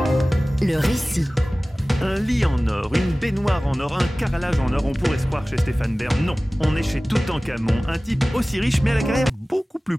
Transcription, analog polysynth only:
0.00 0.16 G#3 loud
0.00 0.16 C4 medium
0.00 0.16 D#4 medium
0.00 0.16 G4 medium
0.00 0.16 C5 loud
9.00 9.19 G#3 medium
9.00 9.19 C4 medium
9.00 9.19 C#4 medium
9.00 9.19 F4 medium
9.00 9.19 C5 medium

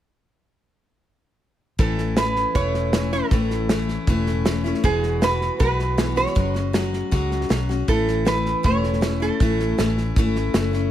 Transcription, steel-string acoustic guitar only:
1.78 2.17 A2 medium
1.78 2.16 E3 medium
1.78 2.17 A3 medium
1.78 2.17 C#4 medium
1.78 2.19 E4 medium
2.16 2.55 E3 medium
2.16 2.55 A3 medium
2.16 2.56 C#4 medium
2.16 2.57 E4 medium
2.55 2.93 A2 medium
2.55 2.93 E3 medium
2.55 2.93 A3 medium
2.55 2.94 C#4 medium
2.55 2.96 E4 medium
2.94 3.12 E3 medium
2.94 3.13 A3 medium
2.94 3.13 C#4 medium
2.94 3.11 E4 medium
3.13 3.31 A3 soft
3.13 3.32 C#4 soft
3.13 3.31 E4 soft
3.32 3.69 A2 medium
3.32 3.69 E3 medium
3.32 3.70 A3 medium
3.32 3.70 C#4 medium
3.32 3.72 E4 medium
3.69 4.08 E3 medium
3.69 4.08 A3 medium
3.69 4.08 C#4 medium
3.69 4.10 E4 medium
4.08 4.46 A2 medium
4.08 4.44 E3 medium
4.08 4.45 A3 medium
4.08 4.46 C#4 medium
4.08 4.47 E4 medium
4.45 4.64 E3 medium
4.45 4.65 A3 medium
4.45 4.65 C#4 medium
4.45 4.63 E4 medium
4.64 4.84 A3 soft
4.64 4.84 C#4 soft
4.64 4.83 E4 medium
4.83 5.21 E2 medium
4.83 5.22 B2 medium
4.83 5.20 E3 medium
4.83 5.22 G#3 medium
4.83 5.22 B3 medium
4.83 5.24 F#4 medium
5.21 5.59 E3 medium
5.21 5.61 G#3 medium
5.21 5.60 B3 medium
5.21 5.61 F#4 medium
5.59 5.98 E2 medium
5.59 5.98 B2 medium
5.59 5.96 E3 medium
5.59 5.97 G#3 medium
5.59 5.98 B3 medium
5.59 5.99 F#4 medium
5.98 6.17 E3 medium
5.98 6.17 G#3 medium
5.98 6.16 B3 medium
5.98 6.15 F#4 medium
6.16 6.35 E3 soft
6.16 6.35 G#3 soft
6.16 6.36 B3 soft
6.16 6.35 F#4 soft
6.35 6.54 F#3 medium
6.35 6.55 G#3 medium
6.35 6.55 C#4 medium
6.35 6.53 F#4 medium
6.54 6.73 G#3 soft
6.54 6.74 C#4 soft
6.54 6.74 F#4 soft
6.73 7.10 F#3 medium
6.73 7.11 G#3 medium
6.73 7.12 C#4 medium
6.73 7.12 F#4 medium
7.11 7.48 F#3 medium
7.11 7.49 G#3 medium
7.11 7.51 C#4 medium
7.11 7.51 F#4 medium
7.49 7.69 F#3 medium
7.49 7.69 G#3 medium
7.49 7.70 C#4 medium
7.49 7.68 F#4 medium
7.69 7.89 G#3 soft
7.69 7.89 C#4 soft
7.69 7.88 F#4 soft
7.88 8.26 A2 medium
7.88 8.25 E3 medium
7.88 8.25 A3 medium
7.88 8.26 C#4 medium
7.88 8.28 E4 medium
8.25 8.64 E3 medium
8.25 8.63 A3 medium
8.25 8.64 C#4 medium
8.25 8.65 E4 medium
8.63 9.02 A2 medium
8.63 9.01 E3 medium
8.63 9.01 A3 medium
8.63 9.02 C#4 medium
8.63 9.04 E4 medium
9.01 9.21 E3 medium
9.01 9.21 A3 medium
9.01 9.21 C#4 medium
9.01 9.19 E4 medium
9.20 9.40 A3 soft
9.20 9.41 C#4 soft
9.20 9.40 E4 medium
9.40 9.78 A2 medium
9.40 9.77 E3 medium
9.40 9.78 A3 medium
9.40 9.79 C#4 medium
9.40 9.81 E4 medium
9.78 10.17 E3 medium
9.78 10.17 A3 medium
9.78 10.17 C#4 medium
9.78 10.19 E4 medium
10.17 10.53 E3 medium
10.17 10.54 A3 medium
10.17 10.55 C#4 medium
10.17 10.56 E4 medium
10.54 10.73 E3 medium
10.54 10.74 A3 medium
10.54 10.74 C#4 medium
10.54 10.72 E4 medium
10.73 10.90 A3 soft
10.73 10.90 C#4 medium
10.73 10.90 E4 medium

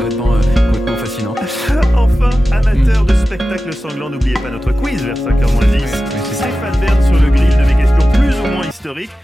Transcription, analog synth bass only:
0.25 0.53 F1 loud
0.56 0.72 A#1 medium
1.82 2.13 A#1 loud
2.14 2.42 F1 loud
2.46 2.74 F1 medium
2.77 3.05 G#1 medium
3.09 3.24 A#1 loud
5.30 5.58 F1 loud
5.62 5.77 A#1 medium
6.88 8.12 A#1 loud
8.14 8.30 A#1 loud

